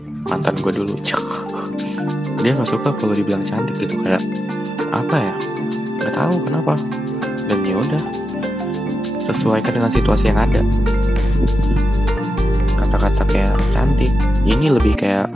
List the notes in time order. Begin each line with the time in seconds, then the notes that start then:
0.26 G3 D4 F4 G4 A#4 A5 A6, shaker
0.42 shaker
0.56 F4, shaker
0.72 shaker
0.87 shaker
1.03 shaker
1.16 A#4, shaker
1.34 shaker
1.48 shaker
1.64 shaker
1.79 shaker
1.94 shaker
2.07 D4, shaker
2.24 shaker
2.37 D4 F4 A#4, shaker
2.53 shaker
2.67 G4, shaker
2.83 shaker
2.98 F4, shaker
3.14 shaker
3.29 shaker
3.44 shaker
3.58 A#4
3.74 shaker
3.89 shaker
4.04 shaker
4.19 shaker
4.35 shaker
4.49 D4, shaker
4.65 shaker
4.78 D4 F4 A#4, shaker
4.95 shaker
5.09 C3 C4 G4, shaker
5.26 shaker
5.40 F4, shaker
5.56 shaker
5.71 shaker
5.86 shaker
6.01 C5, shaker
6.16 shaker
6.31 shaker
6.46 shaker
6.77 shaker
6.91 C4, shaker
7.07 shaker
7.22 C4 F4 C5, shaker
7.37 shaker
7.52 G3 G4, shaker
7.68 shaker
7.82 F4, shaker
7.98 shaker
8.13 shaker
8.28 shaker
8.43 C5, shaker
8.59 shaker
8.74 shaker
8.89 shaker
9.04 shaker
9.20 shaker
9.34 C4, shaker
9.49 shaker
9.64 C4 F4 C5, shaker
9.80 shaker
9.94 G1 G3 D4 G4 A#4, shaker
10.10 shaker
10.25 F4, shaker
10.41 shaker
10.55 mid tom, shaker
10.72 shaker
10.86 A#4, shaker
11.02 shaker
11.16 snare, shaker
11.32 shaker
11.47 shaker
11.62 shaker
11.76 D4, shaker
11.93 shaker
12.07 D4 F4 A#4, shaker
12.23 shaker
12.37 G1 G4, shaker
12.53 shaker
12.68 F4, shaker
12.84 shaker
12.99 shaker
13.14 shaker
13.29 A#4, shaker
13.45 shaker
13.59 snare, shaker
13.75 shaker
14.05 shaker
14.20 D4, shaker
14.35 shaker
14.50 D4 F4 A#4, shaker
14.66 shaker
14.79 C2 C3 C4 F4 G4, shaker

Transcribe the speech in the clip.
mantan gue dulu. Dia nggak suka kalau dibilang cantik gitu. Kayak apa ya? Nggak tahu kenapa. Dan ya udah sesuaikan dengan situasi yang ada. Kata-kata kayak cantik ini lebih kayak